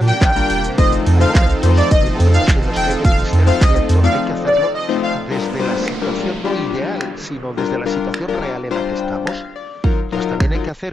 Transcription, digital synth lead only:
0.07 0.17 G5 medium
0.22 0.62 G5 loud
0.78 0.88 D#5 loud
1.21 1.30 F5 medium
1.35 1.44 F5 medium
1.77 1.87 D5 medium
1.92 2.01 D#5 medium
2.34 2.43 F5 medium
2.77 2.86 G5 medium
3.05 3.14 F5 medium
3.47 3.57 F5 medium
3.61 3.71 D#5 loud
4.04 4.13 F5 medium
4.46 4.65 D5 medium
4.75 4.84 D#5 medium
5.03 5.12 F5 medium

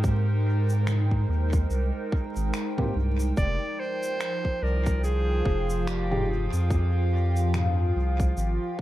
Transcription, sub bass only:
0.00 1.25 G#2 loud
1.29 1.66 D#2 medium
1.70 1.92 C2 medium
2.36 2.52 G#1 medium
2.95 3.33 C2 medium
3.37 3.58 F1 loud
4.62 5.42 C2 medium
5.45 6.48 F1 medium
6.53 7.92 F2 loud
7.95 8.33 C2 medium
8.37 8.58 G#1 medium

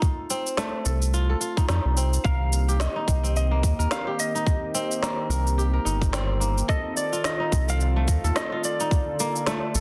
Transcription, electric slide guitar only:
2.25 2.77 F5 loud
2.81 3.36 D#5 medium
3.37 3.91 D#5 loud
3.92 4.20 F5 loud
4.20 5.26 D#5 medium
6.69 6.97 D#5 loud
6.97 7.25 D5 medium
7.25 7.70 D#5 medium
7.70 8.38 F5 loud
8.37 8.65 D#5 medium
8.65 9.80 D5 medium

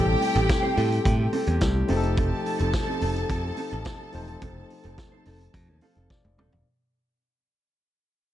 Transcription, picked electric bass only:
0.00 0.14 A1 loud
0.36 0.46 A1 loud
0.78 0.98 A2 loud
1.05 1.26 A2 loud
1.48 1.58 E2 medium
1.62 1.82 C2 medium
1.90 2.31 F1 loud
2.60 2.71 F1 loud
3.02 3.23 F1 loud
3.29 3.50 F2 loud
3.73 3.83 A1 medium
4.15 4.35 E1 medium
4.42 4.63 F1 loud
4.85 4.95 F1 loud
5.27 5.47 F1 medium
5.54 5.69 F2 loud
5.69 5.79 D#2 medium
5.97 6.07 F1 medium
6.25 6.38 F1 medium
6.38 6.49 D#1 medium
6.52 6.63 E1 medium

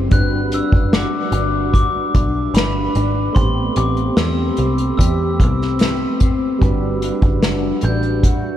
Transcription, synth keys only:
0.09 3.31 G3 medium
0.09 3.32 D4 soft
0.09 3.33 F#4 soft
0.14 3.34 B4 medium
3.33 6.55 A3 medium
3.33 6.56 C4 medium
3.33 6.57 G4 medium
3.37 6.58 B3 medium
6.59 8.56 G3 medium
6.59 8.56 D4 medium
6.59 8.56 F#4 medium
6.64 8.56 B4 medium

